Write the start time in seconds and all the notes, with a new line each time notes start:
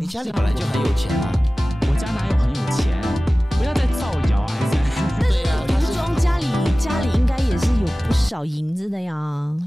0.36 A1 E3 G3 A3 B3 C4 E4 G4, kick, closed hi-hat
0.50 closed hi-hat
0.60 A2 E3 A3 C4 G4, open hi-hat
0.74 A2 G3 C4 E4 B4, snare, closed hi-hat
0.85 A1 E3 A3 C4 G4, kick, snare, closed hi-hat
0.98 closed hi-hat
1.09 D2 F3 A3 C4 E4 F4, open hi-hat
1.22 A1 C4 F4, closed hi-hat
1.34 D2, kick, closed hi-hat
1.47 closed hi-hat
1.57 A1 F3 A3 C4 F4, kick, open hi-hat
1.70 A1 C4 F4, closed hi-hat
1.81 D2 A3 C4 F4, kick, snare, closed hi-hat
1.95 F3 A3 C4 E4, closed hi-hat
2.05 A1 A3 C4 F4, open hi-hat
2.18 A1 C4 F4, closed hi-hat
2.30 E3 G3 B3 D4 E4 G4, kick, closed hi-hat
2.44 closed hi-hat
2.54 C3 E3 B3 D4 G4, open hi-hat
2.67 C3 G3 B3 D4 E4, closed hi-hat
2.79 C2 B3 D4 G4, kick, snare, closed hi-hat
2.92 closed hi-hat
3.02 E1 G3 B3 D4 E4 G4, open hi-hat
3.15 E1 D4 G4, closed hi-hat
3.27 kick, snare, closed hi-hat
3.40 closed hi-hat
3.51 E1 G3 B3 D4 G4, kick, open hi-hat
3.63 E1 D4 G4, closed hi-hat
3.75 E2 B3 D4 G4, kick, snare, closed hi-hat
3.88 G3 B3 D4 E4, closed hi-hat
3.99 E1 B3 D4 G4, open hi-hat
4.12 E1 D4 G4, closed hi-hat
4.23 A1 E3 G3 A3 B3 C4 E4 G4, kick, closed hi-hat
4.37 closed hi-hat
4.48 A2 E3 A3 C4 G4, open hi-hat
4.60 A2 G3 C4 E4 B4, snare, closed hi-hat
4.72 A1 E3 A3 C4 G4, kick, snare, closed hi-hat
4.86 closed hi-hat
4.96 D2 F3 A3 C4 E4 F4, open hi-hat
5.09 A1 C4 F4, closed hi-hat
5.21 D2, kick, closed hi-hat
5.34 closed hi-hat
5.44 A1 F3 A3 C4 F4, kick, open hi-hat
5.57 A1 C4 F4, closed hi-hat
5.69 D2 A3 C4 F4, kick, snare, closed hi-hat
5.81 F3 A3 C4 E4, closed hi-hat
5.93 A1 A3 C4 F4, open hi-hat
6.06 A1 C4 F4, closed hi-hat
6.16 C2 E3 G3 B3 D4 E4 G4, kick, closed hi-hat
6.30 closed hi-hat
6.41 C3 E3 B3 D4 G4, open hi-hat
6.53 C3 G3 B3 D4 E4, closed hi-hat
6.65 C2 E3 B3 D4 G4, kick, snare, closed hi-hat
6.79 closed hi-hat
6.89 E1 E3 G3 B3 D4 E4 G4, open hi-hat
7.02 E1 B3 D4 G4, closed hi-hat
7.14 E2, kick, snare, closed hi-hat
7.27 closed hi-hat
7.38 E1 E3 B3 D4 G4, kick, open hi-hat
7.51 E1 G3 B3 D4 E4 G4, closed hi-hat
7.62 E2 E3 G3 B3 D4 G4, kick, snare, closed hi-hat
7.75 closed hi-hat
7.86 E1 E3 B3 D4 G4, open hi-hat
7.99 E1 B3 D4 G4, closed hi-hat
8.10 A1 E3 G3 A3 B3 C4 E4 G4, kick, closed hi-hat, tambourine, high conga, maracas
8.23 closed hi-hat, maracas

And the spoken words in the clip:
你家里本来就很有钱啦，我，我家哪有很有钱？不要再造谣， 哎在！对呀，途中家里家里应该也是有不少银子的呀。